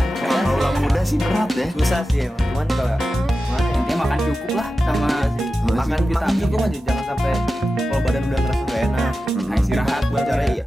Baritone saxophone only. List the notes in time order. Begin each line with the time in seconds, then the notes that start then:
0.30 C4
0.60 C4
2.70 C4
3.00 C4
3.59 F4
3.74 D#4
4.04 C#4
4.18 A#3
8.38 G#4
8.53 F4
8.82 D#4
8.98 C#4